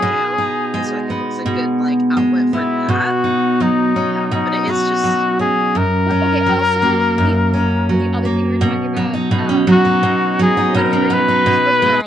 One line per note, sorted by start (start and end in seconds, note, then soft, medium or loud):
0.00 1.44 B2 medium
0.00 0.38 D#4 medium
0.00 1.05 G#4 medium
0.38 3.23 D#4 medium
0.74 2.16 G#3 medium
1.10 2.53 B3 medium
1.46 2.87 B2 medium
2.17 2.95 G#3 medium
2.53 3.96 B3 medium
2.53 2.91 E4 medium
2.89 4.30 B2 medium
2.89 3.64 F#4 medium
3.24 4.66 D#4 soft
3.60 5.03 F#3 medium
3.60 4.33 D#4 medium
3.96 5.39 C#4 medium
4.31 5.75 B2 medium
4.31 4.71 D#4 medium
4.67 5.82 D#4 medium
4.67 5.40 F#4 medium
5.04 6.46 F#3 medium
5.39 6.11 C#4 medium
5.39 5.79 G#4 medium
5.75 7.17 F#2 medium
5.75 7.91 A#4 loud
6.11 7.53 C#4 medium
6.46 7.89 F#3 medium
6.82 8.24 A#3 medium
7.18 8.68 F#2 medium
7.54 9.13 C#4 medium
7.89 8.96 F#3 medium
8.25 8.68 A#3 soft
8.61 9.30 B2 medium
8.96 9.66 F#3 medium
9.14 9.84 D#4 medium
9.31 10.02 B2 medium
9.49 10.92 C#4 medium
9.67 10.38 F#3 medium
9.71 10.37 F#4 medium
9.85 10.57 D#4 medium
10.03 10.73 B2 medium
10.39 11.09 F#3 medium
10.39 10.74 G#4 medium
10.57 11.28 D#4 medium
10.75 11.45 B2 medium
10.75 11.14 A#4 medium
10.93 11.54 C#4 medium
11.10 11.53 F#3 medium
11.10 12.03 B4 loud
11.28 12.00 D#4 medium
11.46 12.03 B2 medium
11.82 12.03 G#3 medium